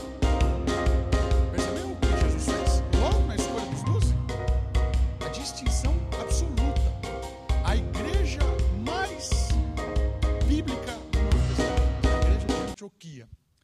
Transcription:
Already playing: grand piano C2 C3
0.22 grand piano D#4 G4 A#4 C5 F5, kick, snare, closed hi-hat
0.32 grand piano D#4 G4 A#4 C5 F5
0.41 grand piano F1 F2, kick, closed hi-hat
0.67 grand piano F4 G4 G#4 C5 D#5, snare, closed hi-hat
0.77 grand piano F4 G4 G#4 C5 D#5
0.86 kick, closed hi-hat
1.12 grand piano F4 G4 G#4 C5 D#5, kick, snare, closed hi-hat
1.21 grand piano F4 G4 G#4 C5 F5
1.31 kick, closed hi-hat
1.58 grand piano F4 G4 G#4 C5 D#5, snare, closed hi-hat
1.76 closed hi-hat
2.02 grand piano F4 G4 G#4 C5 F5, kick, snare, closed hi-hat
2.12 grand piano F4 G4 G#4 C5 D#5
2.20 grand piano D#2 D#3, kick, closed hi-hat
2.48 grand piano F4 G4 C5 C#5 D#5, snare, closed hi-hat
2.58 grand piano F4 G4 C5 C#5 F5
2.66 kick, closed hi-hat
2.93 grand piano F4 G4 C5 C#5 F5, kick, snare, closed hi-hat
3.02 grand piano F4 G4 C5 C#5 F5
3.12 kick, closed hi-hat
3.38 grand piano F4 G4 C5 C#5 F5, snare, closed hi-hat
3.57 grand piano G5 A#5, snare
3.72 mid tom
3.84 grand piano C6, floor tom
4.02 grand piano B1 B2, kick, closed hi-hat
4.29 grand piano F#4 A#4 B4 D#5, cross-stick, closed hi-hat
4.38 grand piano F#4 A#4 B4 D#5
4.48 kick, closed hi-hat
4.74 grand piano F#4 A#4 B4 D#5, kick, cross-stick, closed hi-hat
4.94 kick, closed hi-hat
5.21 grand piano F#4 A#4 B4 D#5, cross-stick, closed hi-hat
5.40 grand piano F5 G#5, closed hi-hat
5.66 grand piano D#5 F#5, kick, cross-stick, closed hi-hat
5.85 grand piano C2 C3, kick, closed hi-hat
6.12 grand piano G4 A#4 C5 D#5, cross-stick, closed hi-hat
6.21 grand piano G4 A#4 C5 D#5
6.30 kick, closed hi-hat
6.57 grand piano G4 A#4 C5 F5, kick, cross-stick, closed hi-hat
6.76 kick, closed hi-hat
7.03 grand piano G4 A#4 C5 F5, cross-stick, closed hi-hat
7.22 grand piano G5 A#5, closed hi-hat
7.49 grand piano D#5 G5, kick, cross-stick, closed hi-hat
7.68 grand piano F1 F2, kick, closed hi-hat
7.94 grand piano F4 G4 G#4 D#5, cross-stick, closed hi-hat
8.04 grand piano F4 G4 G#4 C5
8.13 kick, closed hi-hat
8.40 grand piano F4 G4 G#4 C5, kick, cross-stick, closed hi-hat
8.59 kick, closed hi-hat
8.86 grand piano F4 G4 G#4 A#4, cross-stick, closed hi-hat
9.04 grand piano C5 D#5, closed hi-hat
9.32 grand piano F5, kick, cross-stick, closed hi-hat
9.50 grand piano D#2 D#3, kick, closed hi-hat
9.77 grand piano D#4 G#4 C5 D#5, cross-stick, closed hi-hat
9.87 grand piano D#4 G#4 C5 D#5
9.96 kick, closed hi-hat
10.22 grand piano D#4 G#4 C5 D#5, kick, cross-stick, closed hi-hat
10.41 grand piano D#2 D#3, kick, closed hi-hat
10.68 grand piano D#4 G4 A#4 C#5, cross-stick, closed hi-hat
10.87 closed hi-hat
11.13 grand piano D#4 G4 A#4 D#5, kick, cross-stick, closed hi-hat
11.32 grand piano B1 B2, kick, crash
11.59 grand piano D#4 F#4 A#4 B4 D#5, snare, closed hi-hat
11.68 grand piano D#4 F#4 A#4 B4 F#5
11.77 kick, closed hi-hat
12.03 grand piano D#4 F#4 A#4 B4 D#5, kick, snare, closed hi-hat
12.13 grand piano D#4 F#4 A#4 B4 D#5
12.22 kick, closed hi-hat
12.49 grand piano D#4 F#4 A#4 B4 D#5, snare, closed hi-hat
12.68 closed hi-hat

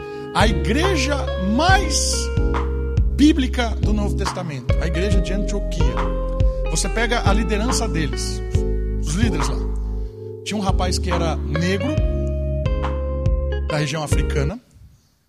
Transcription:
Already playing: fm electric piano C#3 G#3 C4 D#4 F4 G#4, clean electric guitar G#4
0.39 808-style bass C#2, fm electric piano C#3 G#3 C4 D#4, clean electric guitar A#4, kick
0.43 fm electric piano E4
0.49 fm electric piano F4
0.84 clean electric guitar C5, clap
1.27 clean electric guitar C#5
1.67 808-style bass C2, fm electric piano C3 A#3 C#4 E4, clean electric guitar C5, kick
1.71 fm electric piano G#4
2.13 clean electric guitar A#4
2.35 808-style bass C2, fm electric piano C3 A#3 C#4 E4, kick
2.39 fm electric piano G#4
2.55 clap
2.97 808-style bass C2, kick
3.82 808-style bass C2, fm electric piano C3 A#3 C#4 E4, kick
3.86 fm electric piano G#4
4.26 clap
4.69 808-style bass C2, clean electric guitar C#5, kick
4.95 clean electric guitar D#5
5.10 808-style bass F1, fm electric piano F3 C4 D#4 G4, kick
5.14 fm electric piano G#4
5.78 808-style bass F1, fm electric piano F3 C4 D#4 G4, clean electric guitar C5, kick
5.82 fm electric piano G#4
5.98 clap
6.40 808-style bass F1, kick
6.66 clean electric guitar G#4
6.84 clean electric guitar G4
7.24 808-style bass A1, fm electric piano F3 C4 D#4 G4, clean electric guitar A4, kick
7.29 fm electric piano A#3
7.67 fm electric piano A2 G3 B3 C#4, clap
7.72 fm electric piano A4
8.13 clean electric guitar F#4
8.53 808-style bass G#1, fm electric piano G#2 G#3 C4 F#4, kick
8.57 fm electric piano A4
9.21 808-style bass G#1, fm electric piano G#2 G#3 C4 F#4, kick
9.25 fm electric piano G#4
9.31 fm electric piano A4
9.41 clap
10.67 808-style bass D2, fm electric piano G#2 G#3 C4 F#4, kick
10.71 fm electric piano G#4
11.10 fm electric piano D3 A3 C#4 E4, clap
11.14 fm electric piano F#4
11.55 808-style bass F#2, clean electric guitar C#5
11.80 clean electric guitar D#5
11.96 808-style bass C#2, fm electric piano C#3 G#3 C4 D#4, kick
12.00 fm electric piano F4
12.63 808-style bass C#2, fm electric piano C#3 G#3 C4 D#4, clean electric guitar C5, kick
12.68 fm electric piano G#4
12.84 clap
13.26 808-style bass C#2, kick
13.52 clean electric guitar G#4
13.70 clean electric guitar C5
14.10 808-style bass C#2, fm electric piano C#3 G#3 C4 D#4, clean electric guitar A#4, kick
14.14 fm electric piano G4
14.21 fm electric piano G#4

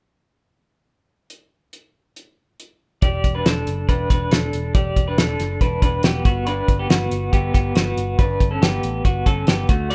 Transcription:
1.30 closed hi-hat
1.73 closed hi-hat
2.16 closed hi-hat
2.60 closed hi-hat
3.02 picked electric bass E1, clean electric guitar G4 D5, kick, closed hi-hat
3.24 picked electric bass E1, kick, closed hi-hat
3.35 clean electric guitar D4 B4
3.46 picked electric bass E1, clean electric guitar D4 A4, snare, closed hi-hat
3.67 picked electric bass F#1, closed hi-hat
3.89 picked electric bass E1, clean electric guitar D4 B4, kick, closed hi-hat
4.10 picked electric bass E1, clean electric guitar D4 B4, kick, closed hi-hat
4.31 picked electric bass E1, clean electric guitar D4 A4, snare, closed hi-hat
4.53 picked electric bass E1, closed hi-hat
4.75 picked electric bass E1, clean electric guitar G4 D5, kick, closed hi-hat
4.96 picked electric bass E1, kick, closed hi-hat
5.08 clean electric guitar D4 B4
5.18 picked electric bass E1, clean electric guitar D4 A4, snare, closed hi-hat
5.40 picked electric bass F#1, snare, closed hi-hat
5.61 picked electric bass E1, clean electric guitar D4 B4, kick, closed hi-hat
5.82 picked electric bass E1, clean electric guitar D4 B4, kick, closed hi-hat
6.03 picked electric bass E1, clean electric guitar B3 G4, snare, closed hi-hat
6.25 picked electric bass G1, clean electric guitar B3 F#4, kick, closed hi-hat
6.47 clean electric guitar D4 B4, closed hi-hat
6.68 picked electric bass G1, kick, closed hi-hat
6.79 clean electric guitar B3 G4
6.90 picked electric bass G1, clean electric guitar B3 F#4, snare, closed hi-hat
7.11 picked electric bass G1, closed hi-hat
7.33 picked electric bass G1, clean electric guitar B3 G4, kick, closed hi-hat
7.54 picked electric bass G1, clean electric guitar B3 G4, kick, closed hi-hat
7.75 picked electric bass G1, clean electric guitar B3 F#4, snare, closed hi-hat
7.97 picked electric bass G1, closed hi-hat
8.19 picked electric bass G1, clean electric guitar D4 B4, kick, closed hi-hat
8.40 picked electric bass G1, kick, closed hi-hat
8.51 clean electric guitar C#4 A4
8.61 picked electric bass G1, clean electric guitar B3 G4, snare, closed hi-hat
8.83 picked electric bass A1, closed hi-hat
9.05 picked electric bass G1, clean electric guitar B3 F#4, kick, closed hi-hat
9.26 picked electric bass G1, clean electric guitar C#4 A4, kick, closed hi-hat
9.47 picked electric bass G1, clean electric guitar B3 G4, snare, closed hi-hat
9.69 picked electric bass D2, clean electric guitar A3 F#4, kick, closed hi-hat
9.90 clean electric guitar F#4 D5, closed hi-hat

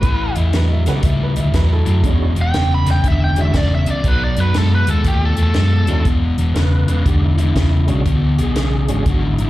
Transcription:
Already playing: lead electric guitar B4
0.03 fingered electric bass A1, overdriven electric guitar A2 E3, kick, closed hi-hat
0.34 fingered electric bass E2, overdriven electric guitar A2 E3, upright piano D#5, closed hi-hat
0.39 upright piano E5
0.53 fingered electric bass E2, overdriven electric guitar A2 F#3, upright piano B4, snare, closed hi-hat
0.68 upright piano D#5
0.73 upright piano E5
0.86 fingered electric bass C#2, overdriven electric guitar A2 F#3, tonewheel organ A3 B3 C#4 F#4 G4, upright piano B4, snare, closed hi-hat
1.00 fingered electric bass C#2, overdriven electric guitar A2, upright piano D#5, kick, closed hi-hat
1.04 overdriven electric guitar G3, upright piano E5
1.23 upright piano B4
1.35 fingered electric bass D2, overdriven electric guitar A2 G3, upright piano D#5, closed hi-hat
1.39 upright piano E5
1.54 fingered electric bass E2, overdriven electric guitar A2 F#3, upright piano B4, kick, snare, closed hi-hat
1.72 upright piano E4 A4
1.85 fingered electric bass F#2, overdriven electric guitar A2 F#3, closed hi-hat
2.03 fingered electric bass E1, overdriven electric guitar E2 B2, tonewheel organ G#3 C#4 D4 E4 F#4, kick, closed hi-hat
2.35 fingered electric bass E1, overdriven electric guitar E2 B2, closed hi-hat
2.42 lead electric guitar G5
2.54 fingered electric bass E1, overdriven electric guitar E2 C#3, snare, closed hi-hat
2.74 lead electric guitar B5
2.86 fingered electric bass E1, overdriven electric guitar E2 C#3, snare, closed hi-hat
2.91 lead electric guitar G5
3.04 fingered electric bass E1, overdriven electric guitar E2 D3, kick, closed hi-hat
3.08 lead electric guitar E5
3.24 lead electric guitar G5
3.36 overdriven electric guitar E2 D3, tonewheel organ G#3 C#4 D4 E4 F#4, closed hi-hat
3.41 lead electric guitar E5
3.54 fingered electric bass E1, overdriven electric guitar E2 C#3, lead electric guitar D5, kick, snare, closed hi-hat
3.75 lead electric guitar E5
3.86 fingered electric bass C#2, overdriven electric guitar E2 C#3, closed hi-hat
3.91 lead electric guitar D5
4.04 fingered electric bass B1, overdriven electric guitar B2 F#3, lead electric guitar B4, kick, closed hi-hat
4.24 lead electric guitar D5
4.37 fingered electric bass F#2, overdriven electric guitar B2 F#3, closed hi-hat
4.41 lead electric guitar B4
4.54 fingered electric bass F#2, overdriven electric guitar B2 G#3, lead electric guitar A4, snare, closed hi-hat
4.75 lead electric guitar B4
4.87 fingered electric bass D#2, overdriven electric guitar B2 G#3, lead electric guitar A4, closed hi-hat
5.04 fingered electric bass D#2, overdriven electric guitar B2 A3, lead electric guitar G4, kick, closed hi-hat
5.25 lead electric guitar A4
5.37 fingered electric bass E2, overdriven electric guitar B2 A3, closed hi-hat
5.43 lead electric guitar A4
5.54 fingered electric bass F#2, overdriven electric guitar B2 G#3, snare, closed hi-hat
5.87 fingered electric bass D#2, overdriven electric guitar B2 G#3, tonewheel organ G#3 C#4 D4 E4 F#4, closed hi-hat
6.05 fingered electric bass E1, overdriven electric guitar E2 B2, kick, closed hi-hat
6.37 fingered electric bass E1, overdriven electric guitar E2 B2, closed hi-hat
6.54 fingered electric bass E1, overdriven electric guitar E2 C#3, tonewheel organ A#4, snare, closed hi-hat
6.58 tonewheel organ B4
6.88 fingered electric bass E1, overdriven electric guitar E2 C#3, closed hi-hat
7.05 fingered electric bass E1, overdriven electric guitar E2 D3, tonewheel organ G4, kick, closed hi-hat
7.25 tonewheel organ E4
7.38 overdriven electric guitar E2 D3, closed hi-hat
7.43 tonewheel organ E4
7.55 fingered electric bass E1, overdriven electric guitar E2 C#3, kick, snare, closed hi-hat
7.87 fingered electric bass B1, overdriven electric guitar E2 C#3, tonewheel organ G#3 C#4 D4 F#4, closed hi-hat
8.05 fingered electric bass D2, overdriven electric guitar E2 B2, kick, closed hi-hat
8.37 fingered electric bass B1, overdriven electric guitar E2 B2, tonewheel organ G4, closed hi-hat
8.42 tonewheel organ G#4
8.56 fingered electric bass B1, overdriven electric guitar E2 C#3, snare, closed hi-hat
8.88 fingered electric bass G#1, overdriven electric guitar E2 C#3, tonewheel organ G#3 C#4 D4 F#4, closed hi-hat
9.06 fingered electric bass G#1, overdriven electric guitar E2 D3, tonewheel organ F#4, kick, closed hi-hat
9.26 tonewheel organ E4
9.38 fingered electric bass A1, overdriven electric guitar E2 D3, tonewheel organ D#4, closed hi-hat
9.43 tonewheel organ E4

